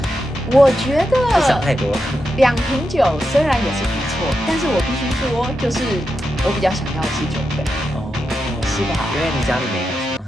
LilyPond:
<<
  \new Staff \with { instrumentName = "Distorted electric guitar" } { \clef bass \time 4/4 \tempo 4 = 94 d,16 d,16 d,16 d,16 a,16 d,16 d,16 d,16 c16 d,16 d,16 d,16 d,16 d,16 d,16 d,16 | ees,16 d,8 d,16 c16 d,16 g,8 a,16 ees,8 a,16 fis,8 c8 | d,16 d,16 d,16 d,16 a,16 d,16 d,16 d,16 c16 d,16 d,16 d,16 d,16 d,16 d,16 d,16 | ees,16 d,8 d,16 c16 d,16 g,8 a,16 ees,8 a,16 fis,8 c8 | }
  \new Staff \with { instrumentName = "Distorted electric guitar" } { \clef bass \time 4/4 d,16 d,16 d,16 d,16 a,16 d,16 d,16 d,16 c16 d,16 d,16 d,16 d,16 d,16 d,16 d,16 | ees,16 d,8 d,16 c16 d,16 g,8 a,16 ees,8 a,16 fis,8 c8 | d,16 d,16 d,16 d,16 a,16 d,16 d,16 d,16 c16 d,16 d,16 d,16 d,16 d,16 d,16 d,16 | ees,16 d,8 d,16 c16 d,16 g,8 a,16 ees,8 a,16 fis,8 c8 | }
  \new Staff \with { instrumentName = "Picked electric bass" } { \clef bass \time 4/4 d,,16 d,,16 d,,16 d,,16 a,,16 d,,16 d,,16 d,,16 c,16 d,,16 d,,16 d,,16 d,,16 d,,16 d,,16 d,,16 | ees,,16 d,,8 d,,16 c,16 d,,16 g,,8 a,,16 ees,,8 a,,16 fis,,8 c,8 | d,,16 d,,16 d,,16 d,,16 a,,16 d,,16 d,,16 d,,16 c,16 d,,16 d,,16 d,,16 d,,16 d,,16 d,,16 d,,16 | ees,,16 d,,8 d,,16 c,16 d,,16 g,,8 a,,16 ees,,8 a,,16 r4 | }
  \new DrumStaff \with { instrumentName = "Drums" } \drummode { \time 4/4 <hho bd>4 <hho sn>4 <hho bd>4 <hho sn>4 | <hho bd>4 <hho sn>8 bd8 <hho bd>8. bd16 <hho sn>8 bd8 | <hho bd>4 <hho sn>4 <hho bd>4 <hho sn>4 | <hho bd>4 <hho sn>8 bd8 <hho bd>8. bd16 r4 | }
>>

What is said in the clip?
我觉是想太多了。两瓶酒 虽然也是不错，嗯但是我必须说，就是我比较想要的是酒杯，哦，是吧因为你家里没有是吗？